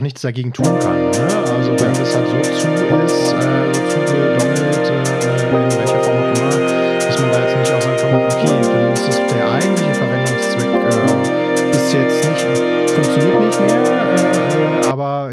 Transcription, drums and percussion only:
0.64 shaker soft
0.81 shaker soft
1.13 shaker medium
1.29 shaker soft
1.46 shaker soft
1.78 shaker medium
1.94 shaker soft
2.11 shaker soft
2.44 shaker medium
2.60 shaker soft
2.76 shaker soft
3.09 shaker medium
3.25 shaker soft
3.41 shaker soft
3.74 shaker medium
3.90 shaker medium
4.07 shaker soft
4.40 shaker medium
4.56 shaker soft
4.72 shaker soft
5.05 shaker medium
5.21 shaker soft
5.38 shaker soft
5.70 shaker medium
5.87 shaker soft
6.03 shaker soft
6.35 shaker medium
6.51 shaker soft
6.68 shaker soft
7.00 shaker medium
7.16 shaker soft
7.33 shaker soft
7.65 shaker medium
7.81 shaker soft
7.98 shaker soft
8.30 shaker medium
8.46 shaker soft
8.63 shaker soft
8.96 shaker medium
9.11 shaker soft
9.28 shaker soft
9.61 shaker medium
9.77 shaker soft
9.94 shaker soft
10.26 shaker medium
10.42 shaker soft
10.59 shaker soft
10.91 shaker medium
11.08 shaker soft
11.24 shaker soft
11.57 shaker medium
11.73 shaker medium
11.89 shaker soft
12.22 shaker medium
12.38 shaker soft
12.55 shaker soft
12.88 shaker medium
13.03 shaker soft
13.20 shaker soft
13.52 shaker medium
13.69 shaker soft
13.85 shaker soft
14.17 shaker medium
14.33 shaker soft
14.50 shaker soft
14.83 shaker medium

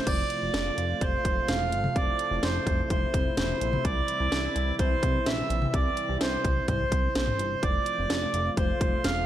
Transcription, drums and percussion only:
0.07 kick loud
0.07 closed hi-hat medium
0.07 crash medium
0.30 closed hi-hat medium
0.54 snare loud
0.54 closed hi-hat medium
0.78 closed hi-hat medium
1.01 kick medium
1.01 closed hi-hat medium
1.25 kick loud
1.25 closed hi-hat medium
1.48 snare loud
1.48 closed hi-hat medium
1.72 closed hi-hat medium
1.84 mid tom medium
1.96 kick loud
1.96 closed hi-hat medium
2.19 closed hi-hat medium
2.43 snare loud
2.43 closed hi-hat medium
2.67 kick loud
2.67 closed hi-hat medium
2.90 kick medium
2.90 closed hi-hat medium
3.14 kick loud
3.14 closed hi-hat medium
3.37 snare loud
3.37 closed hi-hat medium
3.61 closed hi-hat medium
3.73 mid tom medium
3.85 kick loud
3.85 closed hi-hat medium
4.08 closed hi-hat medium
4.32 snare loud
4.32 closed hi-hat medium
4.56 closed hi-hat medium
4.79 kick medium
4.79 closed hi-hat medium
5.03 kick loud
5.03 closed hi-hat medium
5.26 snare loud
5.26 closed hi-hat medium
5.50 closed hi-hat medium
5.62 mid tom medium
5.74 kick loud
5.74 closed hi-hat medium
5.97 closed hi-hat medium
6.21 snare loud
6.21 closed hi-hat medium
6.45 kick loud
6.45 closed hi-hat medium
6.68 kick medium
6.68 closed hi-hat medium
6.68 mid tom medium
6.92 kick loud
6.92 closed hi-hat medium
7.15 snare loud
7.15 closed hi-hat medium
7.28 mid tom medium
7.39 closed hi-hat medium
7.63 kick loud
7.63 closed hi-hat medium
7.86 closed hi-hat medium
8.10 snare loud
8.10 closed hi-hat medium
8.34 closed hi-hat medium
8.57 kick loud
8.57 closed hi-hat medium
8.81 kick loud
8.81 closed hi-hat medium
9.04 snare loud
9.04 closed hi-hat medium

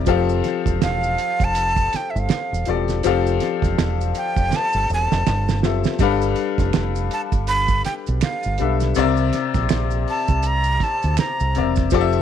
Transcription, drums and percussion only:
0.06 kick loud
0.06 closed hi-hat medium
0.06 maracas medium
0.29 maracas soft
0.44 snare soft
0.44 closed hi-hat medium
0.66 kick medium
0.66 maracas soft
0.82 finger snap medium
0.82 snare loud
0.82 closed hi-hat medium
0.82 maracas medium
1.03 maracas soft
1.18 closed hi-hat medium
1.40 kick loud
1.40 closed hi-hat soft
1.40 maracas soft
1.55 closed hi-hat medium
1.55 maracas medium
1.76 kick medium
1.76 maracas medium
1.93 snare soft
1.93 closed hi-hat medium
2.16 maracas soft
2.29 finger snap medium
2.29 snare loud
2.29 closed hi-hat medium
2.29 maracas medium
2.54 maracas medium
2.65 closed hi-hat medium
2.88 snare soft
2.88 closed hi-hat soft
2.88 maracas soft
3.03 closed hi-hat medium
3.03 maracas medium
3.27 maracas soft
3.40 snare soft
3.40 closed hi-hat medium
3.62 kick medium
3.62 snare soft
3.62 closed hi-hat soft
3.62 maracas medium
3.78 finger snap medium
3.78 snare loud
3.78 closed hi-hat medium
3.78 maracas medium
4.01 maracas soft
4.15 closed hi-hat medium
4.15 maracas soft
4.36 kick loud
4.36 closed hi-hat soft
4.36 maracas soft
4.52 snare medium
4.52 maracas medium
4.73 maracas medium
4.90 maracas soft
5.12 snare medium
5.12 maracas soft
5.27 finger snap medium
5.27 snare medium
5.27 maracas medium
5.49 snare medium
5.49 maracas medium
5.63 snare loud
5.63 maracas medium
5.84 snare medium
5.84 maracas soft
5.99 kick loud
5.99 closed hi-hat medium
5.99 maracas medium
6.21 maracas soft
6.36 closed hi-hat medium
6.58 kick medium
6.58 snare soft
6.58 closed hi-hat soft
6.58 maracas medium
6.73 finger snap medium
6.73 snare loud
6.73 closed hi-hat medium
6.73 maracas medium
6.96 maracas soft
7.11 closed hi-hat medium
7.32 kick medium
7.32 closed hi-hat soft
7.32 maracas soft
7.47 closed hi-hat medium
7.47 maracas medium
7.68 kick medium
7.68 maracas soft
7.85 snare soft
7.85 closed hi-hat medium
8.06 closed hi-hat soft
8.06 maracas soft
8.21 finger snap medium
8.21 snare medium
8.21 closed hi-hat medium
8.21 maracas medium
8.43 maracas medium
8.58 closed hi-hat medium
8.80 snare soft
8.80 closed hi-hat soft
8.80 maracas medium
8.95 closed hi-hat medium
8.95 maracas medium
9.17 maracas soft
9.33 snare soft
9.33 closed hi-hat medium
9.54 kick medium
9.54 snare soft
9.54 maracas medium
9.69 finger snap medium
9.69 snare loud
9.69 closed hi-hat medium
9.69 maracas medium
9.91 maracas soft
10.08 open hi-hat medium
10.28 kick loud
10.28 closed hi-hat soft
10.28 maracas medium
10.43 closed hi-hat medium
10.43 maracas medium
10.64 maracas medium
10.80 kick medium
10.80 snare soft
10.80 closed hi-hat medium
11.02 closed hi-hat soft
11.02 maracas soft
11.17 finger snap medium
11.17 snare loud
11.17 closed hi-hat medium
11.17 maracas medium
11.40 maracas soft
11.55 closed hi-hat medium
11.76 kick loud
11.76 snare soft
11.76 closed hi-hat soft
11.76 maracas medium
11.90 kick loud
11.90 closed hi-hat medium
11.90 maracas medium
12.13 maracas soft

